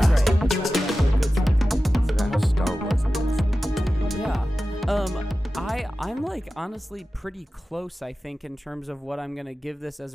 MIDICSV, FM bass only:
0, 0, Header, 1, 2, 480
1, 0, Start_track
1, 0, Tempo, 480000
1, 987, Time_signature, 4, 2, 24, 8
1, 10004, End_track
2, 0, Start_track
2, 0, Title_t, "FM bass"
2, 0, Program_c, 0, 39
2, 267, Note_on_c, 0, 39, 112
2, 356, Note_off_c, 0, 39, 0
2, 410, Note_on_c, 0, 32, 92
2, 471, Note_off_c, 0, 32, 0
2, 987, Note_on_c, 0, 32, 99
2, 1077, Note_off_c, 0, 32, 0
2, 1131, Note_on_c, 0, 32, 78
2, 1649, Note_off_c, 0, 32, 0
2, 1707, Note_on_c, 0, 32, 94
2, 1797, Note_off_c, 0, 32, 0
2, 1947, Note_on_c, 0, 32, 71
2, 2244, Note_off_c, 0, 32, 0
2, 2330, Note_on_c, 0, 44, 94
2, 2391, Note_off_c, 0, 44, 0
2, 2907, Note_on_c, 0, 32, 93
2, 2997, Note_off_c, 0, 32, 0
2, 3050, Note_on_c, 0, 32, 79
2, 3569, Note_off_c, 0, 32, 0
2, 3627, Note_on_c, 0, 32, 91
2, 3717, Note_off_c, 0, 32, 0
2, 4251, Note_on_c, 0, 32, 91
2, 4769, Note_off_c, 0, 32, 0
2, 4827, Note_on_c, 0, 32, 93
2, 4917, Note_off_c, 0, 32, 0
2, 4971, Note_on_c, 0, 32, 81
2, 5489, Note_off_c, 0, 32, 0
2, 5547, Note_on_c, 0, 32, 96
2, 5637, Note_off_c, 0, 32, 0
2, 5787, Note_on_c, 0, 32, 70
2, 6084, Note_off_c, 0, 32, 0
2, 6170, Note_on_c, 0, 44, 84
2, 6231, Note_off_c, 0, 44, 0
2, 6747, Note_on_c, 0, 32, 94
2, 6836, Note_off_c, 0, 32, 0
2, 6890, Note_on_c, 0, 32, 77
2, 7409, Note_off_c, 0, 32, 0
2, 7467, Note_on_c, 0, 32, 96
2, 7557, Note_off_c, 0, 32, 0
2, 8091, Note_on_c, 0, 32, 91
2, 8369, Note_off_c, 0, 32, 0
2, 8427, Note_on_c, 0, 32, 88
2, 8594, Note_off_c, 0, 32, 0
2, 10004, End_track
0, 0, End_of_file